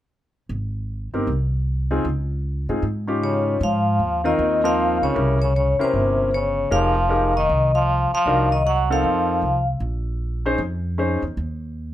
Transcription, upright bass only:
0.49 1.10 G#1 medium
1.14 1.26 G1 medium
1.27 2.01 C2 medium
2.05 2.65 C#2 medium
2.69 2.82 G#2 medium
2.82 3.57 G#2 medium
3.61 3.97 G#2 medium
3.99 4.36 D#2 medium
4.39 4.98 D#2 medium
5.02 5.15 C#2 medium
5.16 5.76 C2 medium
5.80 muted upright bass stroke soft
5.94 6.68 G1 medium
6.71 7.45 F1 medium
7.49 8.09 C2 medium
8.12 muted upright bass stroke soft
8.26 9.00 C2 medium
9.04 9.40 F2 medium
9.42 9.79 C2 medium
9.80 10.55 A#1 medium
10.58 11.19 F2 medium
11.22 11.36 E2 medium
11.37 11.94 D#2 medium

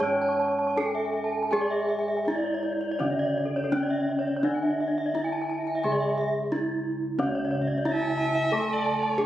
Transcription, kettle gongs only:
0.00 2.22 G#2 medium
0.00 0.73 C#5 soft
0.76 0.84 D4 soft
1.52 3.68 G#4 soft
2.27 2.35 D4 soft
3.00 5.10 D3 soft
3.71 3.79 D4 soft
4.43 5.13 D4 soft
5.14 5.22 D4 soft
5.84 7.82 C#3 soft
6.52 6.60 D4 soft
7.19 9.15 C#4 medium
7.23 9.25 C#2 medium
7.86 7.94 D4 soft
9.20 9.25 D4 soft

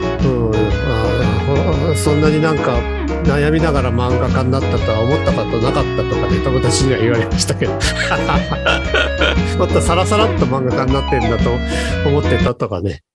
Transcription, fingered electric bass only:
0.03 0.18 A#1 medium
0.19 0.50 B1 medium
0.53 0.69 B1 medium
0.71 1.01 C#2 medium
1.03 1.20 C#2 medium
1.21 1.52 F2 medium
1.54 1.71 F2 medium
1.73 2.03 F#2 medium
2.06 2.22 F#2 medium
2.24 2.54 G#2 medium
2.56 2.73 G#2 medium
2.75 3.22 C#2 medium
3.25 3.55 C#2 medium
3.59 3.75 C#2 medium
3.77 4.07 F2 medium
4.09 4.26 F2 medium
4.27 4.57 F#2 medium
4.61 4.79 F#2 medium
4.78 5.08 F#1 medium
5.11 5.27 F#1 medium
5.29 5.59 A#1 medium
5.61 5.78 A#1 medium
5.79 6.09 B1 medium
6.12 6.29 B1 medium
6.30 6.60 C#2 medium
6.64 6.80 F#1 medium
6.81 7.28 G1 medium
7.32 7.62 G1 medium
7.66 7.82 G1 medium
7.83 8.13 A#1 medium
8.17 8.33 A#1 medium
8.34 8.64 C2 medium
8.69 8.84 C2 medium
8.84 9.15 C#2 medium
9.18 9.34 C#2 medium
9.36 9.66 F2 medium
9.69 9.85 F2 medium
9.87 10.17 F#2 medium
10.21 10.37 F#2 medium
10.37 10.68 G#2 medium
10.70 10.87 G#2 medium
10.88 11.35 C#2 medium
11.39 11.69 C#2 medium
11.73 11.89 C#2 medium
11.89 12.20 F2 medium
12.24 12.40 F2 medium
12.40 12.48 F#2 medium

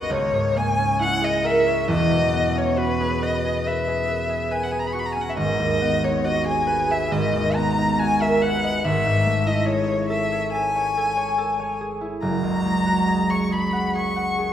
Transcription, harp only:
0.00 0.15 G#1 medium
0.00 0.15 D#2 medium
0.00 0.14 B3 medium
0.00 0.77 C#4 medium
0.00 0.14 F#4 medium
0.00 1.43 A#4 medium
0.00 0.14 B4 medium
0.00 1.65 C#5 medium
0.10 1.92 C#2 medium
0.32 1.92 G#2 medium
0.55 1.92 A#3 medium
0.78 2.54 C#4 medium
1.00 4.90 E4 medium
1.21 2.99 G#4 medium
1.44 1.92 A#4 medium
1.67 5.40 C#5 medium
1.88 5.39 E1 medium
1.88 5.40 E2 medium
2.11 5.40 B2 medium
2.33 5.80 B3 medium
2.55 5.15 C#4 medium
2.77 4.93 F#4 medium
3.00 3.43 G#4 medium
3.22 3.65 B4 medium
3.44 3.86 G#4 medium
3.67 4.07 B4 medium
3.87 4.28 G#4 medium
4.08 4.50 B4 medium
4.29 4.71 G#4 medium
4.51 6.66 B4 medium
4.72 6.44 G#4 medium
4.94 6.23 F#4 medium
5.16 5.41 C#4 medium
5.37 7.10 G#1 medium
5.60 7.15 D#2 medium
5.81 7.54 B3 medium
6.04 7.77 D#4 medium
6.25 7.99 F#4 medium
6.45 6.88 G#4 medium
6.67 8.42 B4 medium
6.89 7.14 G#4 medium
7.11 8.83 G#1 medium
7.33 8.87 D#2 medium
7.55 8.87 B3 medium
7.78 8.88 D#4 medium
8.00 8.88 F#4 medium
8.21 8.88 A#4 medium
8.43 8.88 B4 medium
8.64 8.88 D#5 medium
8.84 12.25 G#1 medium
9.05 12.25 G#2 medium
9.26 12.25 A3 medium
9.46 12.00 E4 medium
9.67 11.80 G#4 medium
9.87 10.31 C#5 medium
10.10 10.53 A4 medium
10.32 10.75 C#5 medium
10.54 10.96 A4 medium
10.76 11.16 C#5 medium
10.97 11.37 A4 medium
11.17 11.58 C#5 medium
11.38 12.25 A4 medium
11.60 13.28 C#5 medium
11.81 13.06 G#4 medium
12.01 12.25 E4 medium
12.22 14.53 F#1 medium
12.43 14.53 C#2 soft
12.65 14.53 G#3 medium
12.86 14.53 F#4 medium
13.07 13.50 G#4 medium
13.29 14.53 C#5 medium
13.51 13.94 G#4 medium
13.73 14.15 F#5 medium
13.95 14.37 G#4 medium
14.16 14.53 F#5 medium
14.38 14.53 G#4 medium

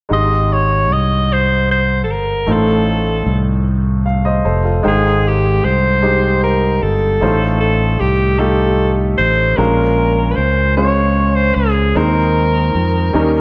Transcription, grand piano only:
0.09 1.25 G#2 soft
0.09 2.43 G#3 soft
0.09 2.43 D#4 soft
0.09 2.44 G4 soft
0.09 2.45 C6 soft
2.46 3.63 A2 soft
2.46 4.80 A3 soft
2.46 4.81 D#4 soft
2.46 4.03 F4 soft
2.46 4.04 C5 soft
4.06 4.25 F5 soft
4.25 4.43 C5 soft
4.25 4.44 D#5 soft
4.45 4.62 A4 soft
4.45 4.64 C5 soft
4.64 5.02 F4 soft
4.64 5.02 A4 soft
4.83 5.99 G#2 soft
4.83 5.73 G#3 medium
4.83 5.74 D#4 medium
4.83 5.74 C5 medium
4.83 5.74 G5 soft
6.02 6.92 G#3 medium
6.02 6.93 D#4 soft
6.02 6.93 G4 soft
6.02 6.93 C5 medium
7.21 8.36 A2 soft
7.21 7.28 G3 soft
7.21 8.11 D#4 medium
7.21 8.11 F4 soft
7.21 8.12 C5 medium
7.27 8.14 A3 medium
8.38 9.29 A3 medium
8.38 9.29 D#4 soft
8.38 9.29 F4 soft
8.38 9.30 G4 medium
9.57 10.73 A#2 soft
9.57 10.48 G#3 medium
9.57 10.48 C#4 soft
9.57 10.48 F4 soft
9.57 10.48 A#4 medium
10.77 11.67 G#3 medium
10.77 11.67 C#4 soft
10.77 11.67 F4 soft
10.77 10.84 C5 soft
10.84 11.70 C#5 medium
11.95 13.10 D#3 soft
11.95 12.85 G#3 medium
11.95 12.85 C4 medium
11.95 12.86 D#4 soft
11.95 12.86 C5 medium
13.13 13.40 D#3 medium
13.13 13.40 G3 medium
13.13 13.40 C#4 soft
13.13 13.40 D#4 medium
13.13 13.40 A#4 medium

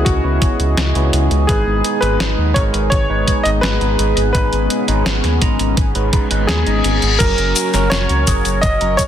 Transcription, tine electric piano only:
0.24 0.91 B3 medium
0.24 0.91 E4 medium
0.24 0.91 C#5 medium
0.95 1.45 B3 medium
0.95 1.45 E4 medium
0.95 1.45 C#5 medium
1.49 1.98 G#3 medium
1.49 1.98 D#4 medium
1.49 1.98 B4 loud
2.03 2.52 G#3 medium
2.03 2.52 D#4 medium
2.03 2.52 B4 loud
2.56 2.89 G#3 medium
2.56 2.89 D#4 medium
2.56 2.89 A#4 loud
3.10 3.77 G#3 medium
3.10 3.77 D#4 medium
3.10 3.77 B4 medium
3.81 4.30 G#3 medium
3.81 4.30 D#4 medium
3.81 4.30 B4 medium
4.35 4.84 G#3 medium
4.35 4.84 D#4 medium
4.35 4.84 B4 loud
4.88 5.38 G#3 medium
4.88 5.38 D#4 medium
4.88 5.38 B4 loud
5.42 5.75 G#3 medium
5.42 5.75 D#4 medium
5.42 5.75 A#5 loud
5.95 6.10 G#3 medium
5.95 6.10 D#4 medium
5.95 6.10 B4 medium
6.13 6.27 G#3 medium
6.13 6.27 D#4 medium
6.13 6.27 B4 medium
6.31 6.63 G#3 medium
6.31 6.63 D#4 medium
6.31 6.63 B4 loud
6.67 7.00 G#3 medium
6.67 7.00 D#4 medium
6.67 7.00 D#5 medium
7.20 7.70 F#3 medium
7.20 7.70 C#4 medium
7.20 7.70 A#4 medium
7.74 8.23 F#3 medium
7.74 8.23 C#4 medium
7.74 8.23 A#4 loud
8.28 8.61 F#3 medium
8.28 8.61 C#4 medium
8.28 8.61 G#4 loud
8.81 9.08 F#3 medium
8.81 9.08 C#4 medium
8.81 9.08 A#4 medium

